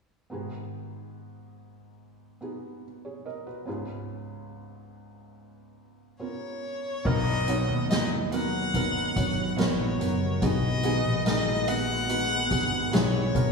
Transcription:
0.30 felt piano G#2 D#3 B3 D#4 F#4 G#4
2.41 felt piano B3 D#4 F#4 G#4
3.05 felt piano G#4 C#5
3.26 felt piano A#4 D#5
3.47 felt piano F#4 B4
3.65 felt piano C#2 G#2 B3 C#4 F4 G#4
6.20 felt piano B3 C#4 F4 A#4, violin C#5
7.05 fingered electric bass B1, steel-string acoustic guitar B2, analog synth pad D#3 F#3 B3 F#4, felt piano B3 D#4 F#4 A#4, violin D#5, kick, crash
7.47 felt piano B3 D#4 F#4 C#5, closed hi-hat
7.69 fingered electric bass D#2
7.90 felt piano B3 D#4 F#4 G#4, steel-string acoustic guitar B3 D#4 A#4, violin D#5, snare, closed hi-hat
8.31 felt piano B3 D#4 F#4 A#4, violin F#5, closed hi-hat
8.74 felt piano B3 D#4 F#4 A#4, steel-string acoustic guitar B3, kick, closed hi-hat
9.16 fingered electric bass G#1, felt piano B3 D#4 F#4 C#5, steel-string acoustic guitar D#4, kick, closed hi-hat
9.57 fingered electric bass A#1, felt piano B3 D#4 F#4 A#4, steel-string acoustic guitar B3 D#4 A#4, violin C#5, snare, closed hi-hat
9.99 fingered electric bass F#1, felt piano B3 D#4 F#4 B4, steel-string acoustic guitar A#4, closed hi-hat
10.42 fingered electric bass B1, felt piano D#3 B3 D#4 F#4 G#4, analog synth pad G#3, violin D#5, kick, closed hi-hat
10.83 felt piano B3 D#4 F#4 G#4, closed hi-hat
11.05 fingered electric bass A#1
11.25 felt piano B3 D#4 F#4 A#4, steel-string acoustic guitar B3 D#4 G#4, violin D#5, snare, closed hi-hat
11.67 felt piano B3 D#4 F#4 B4, violin F#5, closed hi-hat
12.08 felt piano B3 D#4 F#4 B4, steel-string acoustic guitar B3, closed hi-hat
12.49 fingered electric bass G#1, felt piano B3 D#4 F#4 G#4, steel-string acoustic guitar D#4, kick, closed hi-hat
12.92 fingered electric bass B1, felt piano B3 D#4 F#4 G#4, steel-string acoustic guitar B3 D#4 G#4, violin C#5, snare, closed hi-hat
13.34 fingered electric bass B1, steel-string acoustic guitar B2, felt piano B3 D#4 F#4 A#4, analog synth pad F#4 A#4, kick, closed hi-hat

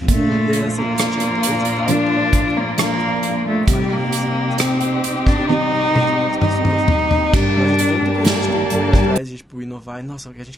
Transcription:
Already playing: felt piano F3 A#3 C4
0.08 felt piano A#2, string section A#2 F3 D4 F4, cello A3, kick, closed hi-hat
0.53 closed hi-hat
0.78 cello A#3
0.98 cross-stick, closed hi-hat
1.20 closed hi-hat
1.43 closed hi-hat
1.65 closed hi-hat
1.88 felt piano F3 A#3 D4, cello D4, closed hi-hat
2.33 kick, closed hi-hat
2.57 cello A#3
2.78 felt piano F3 A#3 D4, cello A#3, cross-stick, closed hi-hat
3.23 closed hi-hat
3.48 cello A3
3.67 felt piano C3, string section C3 C4 D#4 G4, cello G3, kick, closed hi-hat
3.92 cello A#3
4.12 closed hi-hat
4.58 cello C4, cross-stick, closed hi-hat
4.80 closed hi-hat
5.04 closed hi-hat
5.27 cello D4, kick
5.49 felt piano G3 C4 D#4, cello D#4, high tom
5.96 mid tom
6.41 felt piano G3 C4 D#4, cello D#4, mid tom
6.65 mid tom
6.88 floor tom
7.11 floor tom
7.34 cello section G2, felt piano G3, cello D4, string section G4 A#4 D5 A5, kick, crash
7.57 felt piano G3
7.79 felt piano G3, closed hi-hat
8.02 cello section G2, felt piano G3
8.25 felt piano G3, cello A#3, snare, closed hi-hat
8.48 felt piano G3
8.70 cello section G2, felt piano G3, closed hi-hat
8.93 felt piano G3, kick

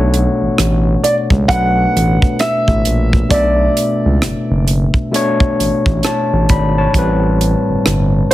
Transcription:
Already playing: analog synth bass B1, tine electric piano B2 A3 D4 A4 C#5 F#5
0.14 closed hi-hat
0.42 analog synth bass A1
0.58 analog synth bass A1, cross-stick, closed hi-hat
1.04 grand piano D5, closed hi-hat
1.30 analog synth bass C#2, kick
1.48 analog synth bass B1, tine electric piano B2 A3 D4, grand piano F#5, kick, closed hi-hat
1.53 tine electric piano B4
1.96 analog synth bass A1, closed hi-hat
2.22 kick
2.39 grand piano E5, cross-stick, closed hi-hat
2.68 analog synth bass A1, kick
2.85 analog synth bass A#1, closed hi-hat
3.13 kick
3.29 analog synth bass B1, tine electric piano B2 A3 D4, grand piano D5, kick, closed hi-hat
3.34 tine electric piano E5
3.77 closed hi-hat
4.06 analog synth bass C#2
4.22 analog synth bass F#1, cross-stick, closed hi-hat
4.51 analog synth bass F#1
4.68 closed hi-hat
4.94 kick
5.11 tine electric piano B2 A3 D4, closed hi-hat
5.16 tine electric piano C#5
5.40 kick
5.60 analog synth bass A1, closed hi-hat
5.86 analog synth bass A1, kick
6.03 tine electric piano C#5 A5, cross-stick, closed hi-hat
6.33 analog synth bass A1
6.49 analog synth bass G#1, tine electric piano D5 B5, kick, closed hi-hat
6.78 tine electric piano C#5 A5
6.93 analog synth bass A1, tine electric piano A2 G3 C4, kick, closed hi-hat
6.98 tine electric piano B4
7.41 closed hi-hat
7.69 analog synth bass G1
7.86 analog synth bass G1, cross-stick, closed hi-hat

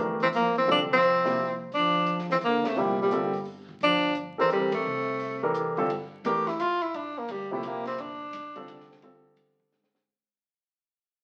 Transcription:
Already playing: upright bass G1
0.00 grand piano E3 A3 D4 G4 A#4
0.20 trombone E3, tenor saxophone C4, open hi-hat
0.33 upright bass G#1, trombone F3, tenor saxophone A#3, closed hi-hat
0.55 trombone E3, tenor saxophone C4, open hi-hat
0.67 upright bass C2, grand piano D3 G3 C4 F4 A4, trombone F3, tenor saxophone D4, open hi-hat
0.92 trombone F3, tenor saxophone C4
1.02 closed hi-hat
1.25 grand piano C3 F3 A#3 E4 G4, snare, open hi-hat
1.37 open hi-hat
1.72 upright bass G1, trombone F3, tenor saxophone D4, open hi-hat
2.06 closed hi-hat
2.19 snare
2.30 trombone E3, tenor saxophone C4, snare
2.41 upright bass F#1, trombone D3, tenor saxophone A#3, closed hi-hat
2.64 trombone C3, tenor saxophone A3, snare
2.76 upright bass G1, trombone A#2, grand piano C3 F3 A#3 E4 G4, tenor saxophone G3, open hi-hat
3.02 trombone A#2, tenor saxophone G3
3.11 grand piano D3 G3 C4 F4 A4, closed hi-hat
3.33 open hi-hat
3.45 open hi-hat
3.69 kick
3.81 upright bass G1, trombone F3, tenor saxophone D4, open hi-hat
4.15 closed hi-hat
4.38 grand piano E3 D4 G4 A4 A#4, trombone E3, tenor saxophone C4
4.50 trombone C3, tenor saxophone G3, closed hi-hat
4.72 trombone C3, tenor saxophone A3, kick, ride
4.85 upright bass C2
5.20 open hi-hat
5.43 grand piano E3 D4 G4 A4 A#4
5.54 closed hi-hat
5.77 grand piano D3 G3 C4 F4 A4, open hi-hat
5.89 upright bass G2, ride
6.24 upright bass A2, grand piano E3 A3 D4 G4 A#4, tenor saxophone G4, hi-hat pedal, ride
6.47 tenor saxophone E4, snare, ride
6.60 upright bass A#2, tenor saxophone F4, hi-hat pedal, ride
6.82 tenor saxophone E4, ride
6.94 upright bass A#1, tenor saxophone D4, ride
7.18 tenor saxophone A#3
7.28 upright bass D2, tenor saxophone G3, ride
7.51 grand piano C3 F3 A#3 E4 G4, tenor saxophone A3
7.63 upright bass A#1, tenor saxophone A#3, hi-hat pedal, ride
7.85 tenor saxophone C4, snare, ride
7.98 upright bass G1, tenor saxophone D4, ride
8.33 upright bass A1, hi-hat pedal, ride
8.56 grand piano D3 G3 C4 F4 A4, ride
8.68 upright bass F1, hi-hat pedal, ride
8.80 snare
8.91 snare
9.02 upright bass F2, grand piano D3 G3 C4 F4 A4, ride
9.25 muted upright bass stroke
9.36 upright bass E2, ride
9.60 kick
9.72 upright bass G#2, snare, hi-hat pedal
9.83 snare
9.95 snare

